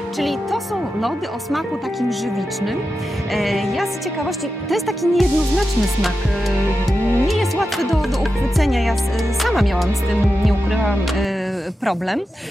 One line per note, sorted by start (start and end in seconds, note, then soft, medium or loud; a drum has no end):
0.00 1.81 G2 medium
0.00 1.81 F3 medium
0.00 1.81 A#3 medium
0.00 1.81 A4 medium
0.00 0.16 A#4 medium
0.00 downlifter medium
0.17 0.56 G4 loud
0.58 1.60 A4 medium
1.64 1.84 A#4 medium
1.84 5.17 C3 medium
1.84 5.17 G3 medium
1.84 5.17 A#3 medium
1.84 5.17 D#4 medium
1.84 2.44 G4 medium
2.47 3.27 A4 medium
3.31 3.51 A#4 medium
3.52 3.92 G4 loud
3.95 5.17 D#4 medium
5.20 6.21 G1 loud
5.20 11.25 G3 medium
5.20 8.53 A#3 medium
5.20 8.53 F4 medium
5.20 5.79 G4 loud
5.20 8.53 A4 medium
5.20 kick loud
5.20 closed hi-hat medium
5.20 downlifter medium
5.62 closed hi-hat medium
5.83 6.64 A4 medium
5.83 closed hi-hat medium
6.04 clap loud
6.04 closed hi-hat medium
6.25 6.86 G1 loud
6.25 kick loud
6.46 closed hi-hat medium
6.67 6.87 A#4 medium
6.88 7.32 G1 loud
6.88 7.28 G4 loud
6.88 kick loud
6.88 closed hi-hat medium
7.30 7.50 G2 loud
7.30 8.31 A4 medium
7.30 closed hi-hat medium
7.51 closed hi-hat medium
7.72 clap loud
7.72 closed hi-hat medium
7.93 8.54 G1 loud
7.93 kick loud
8.04 cross-stick loud
8.14 closed hi-hat medium
8.25 cross-stick loud
8.36 8.55 A#4 medium
8.56 9.57 C2 loud
8.56 11.25 C3 medium
8.56 11.25 A#3 medium
8.56 11.25 D#4 medium
8.56 9.15 G4 loud
8.56 kick loud
8.56 closed hi-hat medium
8.98 closed hi-hat medium
9.19 9.99 A4 medium
9.19 closed hi-hat medium
9.40 clap loud
9.40 closed hi-hat medium
9.61 10.21 C2 loud
9.61 kick loud
9.82 closed hi-hat medium
10.03 10.23 A#4 medium
10.24 10.44 C2 loud
10.24 10.63 G4 loud
10.24 kick loud
10.45 11.25 C2 loud
10.45 kick loud
10.66 11.25 D#4 medium
11.08 clap loud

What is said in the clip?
Czyli to są lody o smaku takim żywicznym. E, ja z ciekawości, to jest taki niejednoznaczny smak. E, nie jest łatwy do, do uchwycenia. Ja e, sama miałam z tym, nie ukrywam, e, problem.